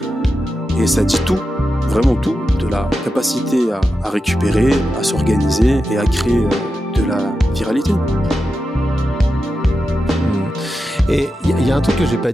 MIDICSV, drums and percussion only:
0, 0, Header, 1, 2, 480
1, 0, Start_track
1, 0, Key_signature, -1, "major"
1, 0, Tempo, 895522
1, 132, Time_signature, 4, 2, 24, 8
1, 6560, End_track
2, 0, Start_track
2, 0, Title_t, "Drums"
2, 13, Note_on_c, 9, 42, 64
2, 67, Note_off_c, 9, 42, 0
2, 132, Note_on_c, 9, 36, 122
2, 134, Note_on_c, 9, 42, 103
2, 185, Note_off_c, 9, 36, 0
2, 187, Note_off_c, 9, 42, 0
2, 248, Note_on_c, 9, 42, 57
2, 302, Note_off_c, 9, 42, 0
2, 369, Note_on_c, 9, 42, 74
2, 423, Note_off_c, 9, 42, 0
2, 493, Note_on_c, 9, 42, 51
2, 547, Note_off_c, 9, 42, 0
2, 609, Note_on_c, 9, 38, 117
2, 611, Note_on_c, 9, 42, 94
2, 663, Note_off_c, 9, 38, 0
2, 665, Note_off_c, 9, 42, 0
2, 730, Note_on_c, 9, 42, 52
2, 784, Note_off_c, 9, 42, 0
2, 973, Note_on_c, 9, 42, 57
2, 1027, Note_off_c, 9, 42, 0
2, 1084, Note_on_c, 9, 42, 104
2, 1094, Note_on_c, 9, 36, 121
2, 1138, Note_off_c, 9, 42, 0
2, 1147, Note_off_c, 9, 36, 0
2, 1211, Note_on_c, 9, 42, 57
2, 1265, Note_off_c, 9, 42, 0
2, 1331, Note_on_c, 9, 42, 89
2, 1334, Note_on_c, 9, 36, 95
2, 1384, Note_off_c, 9, 42, 0
2, 1387, Note_off_c, 9, 36, 0
2, 1454, Note_on_c, 9, 42, 55
2, 1507, Note_off_c, 9, 42, 0
2, 1566, Note_on_c, 9, 38, 113
2, 1568, Note_on_c, 9, 42, 92
2, 1619, Note_off_c, 9, 38, 0
2, 1621, Note_off_c, 9, 42, 0
2, 1690, Note_on_c, 9, 42, 60
2, 1744, Note_off_c, 9, 42, 0
2, 1806, Note_on_c, 9, 42, 84
2, 1860, Note_off_c, 9, 42, 0
2, 1931, Note_on_c, 9, 42, 58
2, 1984, Note_off_c, 9, 42, 0
2, 2052, Note_on_c, 9, 36, 116
2, 2053, Note_on_c, 9, 42, 102
2, 2106, Note_off_c, 9, 36, 0
2, 2107, Note_off_c, 9, 42, 0
2, 2172, Note_on_c, 9, 42, 58
2, 2226, Note_off_c, 9, 42, 0
2, 2288, Note_on_c, 9, 42, 86
2, 2342, Note_off_c, 9, 42, 0
2, 2415, Note_on_c, 9, 42, 56
2, 2468, Note_off_c, 9, 42, 0
2, 2528, Note_on_c, 9, 38, 127
2, 2528, Note_on_c, 9, 42, 102
2, 2581, Note_off_c, 9, 38, 0
2, 2582, Note_off_c, 9, 42, 0
2, 2645, Note_on_c, 9, 42, 50
2, 2699, Note_off_c, 9, 42, 0
2, 2896, Note_on_c, 9, 42, 63
2, 2949, Note_off_c, 9, 42, 0
2, 3011, Note_on_c, 9, 36, 127
2, 3012, Note_on_c, 9, 42, 97
2, 3064, Note_off_c, 9, 36, 0
2, 3066, Note_off_c, 9, 42, 0
2, 3131, Note_on_c, 9, 42, 60
2, 3184, Note_off_c, 9, 42, 0
2, 3247, Note_on_c, 9, 42, 81
2, 3251, Note_on_c, 9, 36, 102
2, 3300, Note_off_c, 9, 42, 0
2, 3304, Note_off_c, 9, 36, 0
2, 3367, Note_on_c, 9, 42, 63
2, 3421, Note_off_c, 9, 42, 0
2, 3488, Note_on_c, 9, 42, 92
2, 3491, Note_on_c, 9, 38, 107
2, 3542, Note_off_c, 9, 42, 0
2, 3545, Note_off_c, 9, 38, 0
2, 3612, Note_on_c, 9, 42, 53
2, 3665, Note_off_c, 9, 42, 0
2, 3729, Note_on_c, 9, 42, 75
2, 3730, Note_on_c, 9, 36, 64
2, 3783, Note_off_c, 9, 42, 0
2, 3784, Note_off_c, 9, 36, 0
2, 3853, Note_on_c, 9, 42, 61
2, 3907, Note_off_c, 9, 42, 0
2, 3968, Note_on_c, 9, 42, 93
2, 3972, Note_on_c, 9, 36, 127
2, 4022, Note_off_c, 9, 42, 0
2, 4025, Note_off_c, 9, 36, 0
2, 4095, Note_on_c, 9, 42, 59
2, 4148, Note_off_c, 9, 42, 0
2, 4211, Note_on_c, 9, 42, 78
2, 4265, Note_off_c, 9, 42, 0
2, 4330, Note_on_c, 9, 42, 59
2, 4383, Note_off_c, 9, 42, 0
2, 4450, Note_on_c, 9, 42, 102
2, 4453, Note_on_c, 9, 38, 123
2, 4504, Note_off_c, 9, 42, 0
2, 4507, Note_off_c, 9, 38, 0
2, 4573, Note_on_c, 9, 42, 54
2, 4627, Note_off_c, 9, 42, 0
2, 4812, Note_on_c, 9, 42, 56
2, 4866, Note_off_c, 9, 42, 0
2, 4932, Note_on_c, 9, 42, 102
2, 4934, Note_on_c, 9, 36, 113
2, 4986, Note_off_c, 9, 42, 0
2, 4988, Note_off_c, 9, 36, 0
2, 5053, Note_on_c, 9, 42, 55
2, 5107, Note_off_c, 9, 42, 0
2, 5170, Note_on_c, 9, 36, 107
2, 5172, Note_on_c, 9, 42, 72
2, 5224, Note_off_c, 9, 36, 0
2, 5226, Note_off_c, 9, 42, 0
2, 5295, Note_on_c, 9, 42, 52
2, 5348, Note_off_c, 9, 42, 0
2, 5409, Note_on_c, 9, 38, 127
2, 5412, Note_on_c, 9, 42, 92
2, 5463, Note_off_c, 9, 38, 0
2, 5465, Note_off_c, 9, 42, 0
2, 5538, Note_on_c, 9, 42, 58
2, 5591, Note_off_c, 9, 42, 0
2, 5653, Note_on_c, 9, 42, 72
2, 5706, Note_off_c, 9, 42, 0
2, 5771, Note_on_c, 9, 42, 56
2, 5824, Note_off_c, 9, 42, 0
2, 5891, Note_on_c, 9, 42, 84
2, 5892, Note_on_c, 9, 36, 122
2, 5945, Note_off_c, 9, 42, 0
2, 5946, Note_off_c, 9, 36, 0
2, 6011, Note_on_c, 9, 42, 52
2, 6065, Note_off_c, 9, 42, 0
2, 6130, Note_on_c, 9, 42, 74
2, 6183, Note_off_c, 9, 42, 0
2, 6252, Note_on_c, 9, 42, 57
2, 6305, Note_off_c, 9, 42, 0
2, 6371, Note_on_c, 9, 38, 113
2, 6372, Note_on_c, 9, 42, 98
2, 6424, Note_off_c, 9, 38, 0
2, 6425, Note_off_c, 9, 42, 0
2, 6492, Note_on_c, 9, 42, 50
2, 6546, Note_off_c, 9, 42, 0
2, 6560, End_track
0, 0, End_of_file